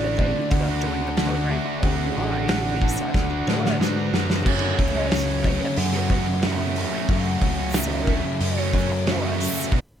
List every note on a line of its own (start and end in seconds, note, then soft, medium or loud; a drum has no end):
0.00 0.32 A1 medium
0.00 0.19 D3 medium
0.00 1.53 E3 medium
0.00 0.20 A3 loud
0.00 1.18 A3 medium
0.00 0.21 D4 loud
0.00 0.21 F#4 loud
0.00 0.52 D5 loud
0.19 0.68 D3 medium
0.19 0.37 A3 medium
0.19 0.36 D4 medium
0.19 0.36 F#4 medium
0.19 kick medium
0.35 0.71 A3 medium
0.35 0.67 D4 medium
0.35 muted overdriven electric guitar stroke medium
0.50 1.57 D2 loud
0.50 0.84 D3 loud
0.50 0.85 A3 loud
0.50 0.85 D4 loud
0.50 1.48 F#4 medium
0.50 0.86 F#4 loud
0.50 1.52 F#5 loud
0.50 kick loud
0.50 open hi-hat medium
0.70 0.85 A3 medium
0.70 0.85 D4 medium
0.70 0.87 F#4 medium
0.84 1.17 D3 medium
0.84 1.02 A3 medium
0.84 1.02 D4 medium
0.84 1.02 F#4 medium
1.00 1.18 A3 medium
1.00 1.17 D4 medium
1.00 muted overdriven electric guitar stroke medium
1.17 1.49 D3 medium
1.17 1.36 A3 medium
1.17 1.34 D4 loud
1.17 1.34 F#4 loud
1.17 snare loud
1.17 open hi-hat medium
1.34 1.51 A3 medium
1.34 1.50 D4 medium
1.34 1.52 F#4 medium
1.50 1.81 D3 medium
1.50 1.82 A3 medium
1.50 1.82 D4 medium
1.50 1.83 F#4 medium
1.50 1.85 E5 medium
1.82 2.10 D2 loud
1.82 2.47 D3 loud
1.82 2.48 E3 medium
1.82 2.32 A3 loud
1.82 2.32 D4 loud
1.82 2.31 F#4 loud
1.82 3.80 F#5 loud
1.82 kick loud
1.82 open hi-hat medium
2.14 2.96 A1 medium
2.14 2.46 D3 medium
2.14 2.47 D3 medium
2.14 2.48 A3 medium
2.14 3.80 A3 medium
2.14 2.33 A3 medium
2.14 2.47 D4 medium
2.14 2.30 D4 medium
2.14 2.48 F#4 loud
2.32 2.48 A3 medium
2.32 2.48 D4 medium
2.32 2.49 F#4 medium
2.48 2.79 D3 loud
2.48 4.13 E3 medium
2.48 2.80 A3 loud
2.48 2.81 D4 loud
2.48 2.82 F#4 loud
2.48 snare loud
2.48 open hi-hat medium
2.81 3.30 D3 medium
2.81 2.96 A3 medium
2.81 2.96 D4 medium
2.81 2.96 F#4 medium
2.81 kick medium
2.97 3.32 A3 medium
2.97 3.29 D4 medium
2.97 muted overdriven electric guitar stroke medium
3.13 3.41 D2 loud
3.13 3.46 D3 loud
3.13 3.47 A3 medium
3.13 3.47 D4 loud
3.13 4.12 F#4 medium
3.13 3.47 F#4 loud
3.13 kick loud
3.13 snare medium
3.30 3.47 A3 medium
3.30 3.47 D4 medium
3.30 3.48 F#4 medium
3.47 3.77 A2 medium
3.47 3.79 D3 medium
3.47 3.63 A3 medium
3.47 3.62 D4 medium
3.47 3.62 F#4 medium
3.47 snare medium
3.63 3.80 A3 medium
3.63 3.82 D4 medium
3.63 muted overdriven electric guitar stroke medium
3.63 snare medium
3.80 4.10 G#2 medium
3.80 4.12 D3 medium
3.80 3.97 A3 medium
3.80 3.96 D4 loud
3.80 3.95 F#4 loud
3.80 4.50 B4 medium
3.80 snare medium
3.97 4.13 A3 medium
3.97 4.14 D4 medium
3.97 4.14 F#4 medium
4.13 4.43 F#2 medium
4.13 4.44 D3 medium
4.13 4.45 A3 medium
4.13 4.45 D4 medium
4.13 4.45 F#4 medium
4.13 snare medium
4.30 snare loud
4.46 4.73 F#2 medium
4.46 5.12 F#2 loud
4.46 5.11 C#3 loud
4.46 4.98 F#3 loud
4.46 4.97 A3 loud
4.46 4.96 C#4 loud
4.46 4.96 F#4 loud
4.46 5.79 C#5 loud
4.46 kick loud
4.46 crash loud
4.78 5.58 C#2 medium
4.78 5.12 F#2 medium
4.78 5.11 F#2 medium
4.78 5.11 C#3 medium
4.78 4.98 C#3 medium
4.78 5.12 F#3 medium
4.78 4.96 F#3 medium
4.78 5.12 A3 medium
4.78 5.13 C#4 medium
4.78 kick medium
4.78 open hi-hat medium
4.96 5.12 C#3 medium
4.96 5.13 F#3 medium
4.96 5.14 A3 medium
4.96 5.14 C#4 medium
4.96 5.14 F#4 medium
5.11 6.43 F#2 loud
5.11 5.78 C#3 loud
5.11 5.44 F#3 medium
5.11 5.46 A3 loud
5.11 5.46 C#4 loud
5.11 5.47 F#4 loud
5.11 snare loud
5.11 open hi-hat medium
5.44 5.94 F#2 medium
5.44 5.76 F#2 medium
5.44 5.77 C#3 medium
5.44 5.64 C#3 medium
5.44 5.63 F#3 medium
5.44 5.62 A3 medium
5.44 5.61 C#4 medium
5.44 5.62 F#4 medium
5.44 kick medium
5.44 open hi-hat medium
5.61 5.96 C#3 medium
5.61 5.94 F#3 medium
5.61 muted overdriven electric guitar stroke medium
5.76 6.09 F#2 medium
5.76 6.83 F#2 loud
5.76 6.09 C#3 loud
5.76 6.10 F#3 loud
5.76 6.11 A3 medium
5.76 6.10 C#4 loud
5.76 6.47 F#5 loud
5.76 open hi-hat medium
5.94 6.10 C#3 medium
5.94 6.11 F#3 medium
5.94 6.12 A3 medium
5.94 6.11 C#4 medium
5.94 6.13 F#4 medium
6.10 6.41 F#2 medium
6.10 6.42 F#2 medium
6.10 6.43 C#3 medium
6.10 6.28 C#3 medium
6.10 6.29 F#3 medium
6.10 6.29 A3 medium
6.10 6.28 C#4 medium
6.10 6.28 F#4 medium
6.10 kick medium
6.10 open hi-hat medium
6.27 6.43 C#3 medium
6.27 6.45 F#3 medium
6.27 muted overdriven electric guitar stroke medium
6.42 6.93 F#2 medium
6.42 6.93 C#3 medium
6.42 6.64 F#3 loud
6.42 6.63 A3 loud
6.42 6.61 C#4 loud
6.42 6.61 F#4 loud
6.42 7.10 E5 loud
6.42 snare loud
6.42 open hi-hat medium
6.61 6.76 C#3 medium
6.61 6.77 F#3 medium
6.61 6.78 A3 medium
6.61 6.77 C#4 medium
6.61 6.79 F#4 medium
6.75 7.07 F#2 medium
6.75 7.08 C#3 medium
6.75 7.09 C#3 medium
6.75 7.10 F#3 medium
6.75 7.11 A3 medium
6.75 7.10 C#4 medium
6.75 open hi-hat medium
6.80 7.11 F#4 medium
7.09 7.35 F#2 loud
7.09 7.73 F#2 medium
7.09 7.73 C#3 loud
7.09 7.61 F#3 loud
7.09 7.60 A3 loud
7.09 7.58 C#4 loud
7.09 7.58 F#4 loud
7.09 7.79 F#5 loud
7.09 kick loud
7.09 open hi-hat medium
7.41 8.21 C#2 medium
7.41 7.73 F#2 medium
7.41 7.74 F#2 medium
7.41 7.74 C#3 medium
7.41 7.59 C#3 medium
7.41 7.75 F#3 medium
7.41 7.57 F#3 medium
7.41 7.76 A3 medium
7.41 7.75 C#4 loud
7.41 kick medium
7.41 open hi-hat medium
7.58 7.75 C#3 medium
7.58 7.75 F#3 medium
7.58 7.75 A3 medium
7.58 7.75 C#4 medium
7.58 7.76 F#4 medium
7.74 8.40 F#2 medium
7.74 8.41 C#3 medium
7.74 8.07 F#3 loud
7.74 8.09 A3 loud
7.74 8.08 C#4 loud
7.74 8.09 F#4 loud
7.74 snare loud
7.74 open hi-hat medium
7.78 8.47 E5 loud
8.07 8.57 F#2 medium
8.07 8.39 F#2 medium
8.07 8.40 C#3 medium
8.07 8.26 C#3 medium
8.07 8.25 F#3 medium
8.07 8.25 A3 medium
8.07 8.24 C#4 medium
8.07 8.24 F#4 medium
8.07 kick medium
8.07 open hi-hat medium
8.24 8.59 C#3 medium
8.24 8.56 F#3 medium
8.24 muted overdriven electric guitar stroke medium
8.40 9.46 F#2 loud
8.40 8.71 F#2 loud
8.40 8.72 C#3 loud
8.40 8.73 F#3 loud
8.40 8.73 A3 loud
8.40 8.73 C#4 loud
8.40 open hi-hat medium
8.46 9.13 C#5 loud
8.58 8.72 C#3 medium
8.58 8.74 F#3 medium
8.58 8.74 A3 medium
8.58 8.75 C#4 medium
8.58 8.76 F#4 medium
8.72 9.04 F#2 medium
8.72 9.05 C#3 medium
8.72 8.90 C#3 medium
8.72 8.92 F#3 medium
8.72 8.92 A3 medium
8.72 8.90 C#4 medium
8.72 8.91 F#4 medium
8.72 kick medium
8.72 open hi-hat medium
8.89 9.07 C#3 medium
8.89 9.08 F#3 medium
8.89 muted overdriven electric guitar stroke medium
9.07 9.56 F#2 loud
9.07 9.56 C#3 loud
9.07 9.24 F#3 loud
9.07 9.24 A3 loud
9.07 9.22 C#4 loud
9.07 9.22 F#4 loud
9.07 snare loud
9.07 open hi-hat medium
9.11 9.75 E5 loud
9.22 9.39 C#3 medium
9.22 9.39 F#3 medium
9.22 9.39 A3 medium
9.22 9.40 C#4 medium
9.22 9.41 F#4 medium
9.38 9.69 F#2 medium
9.38 9.70 F#2 medium
9.38 9.70 C#3 medium
9.38 9.71 C#3 medium
9.38 9.71 F#3 medium
9.38 9.72 A3 medium
9.38 9.71 C#4 medium
9.38 9.73 F#4 medium
9.38 open hi-hat medium
9.71 9.81 B1 loud
9.71 9.81 B2 loud
9.71 9.81 F#3 loud
9.71 9.81 B3 loud
9.71 9.81 D4 loud
9.71 9.81 F#4 loud
9.71 kick loud
9.71 open hi-hat medium
9.77 9.81 B3 loud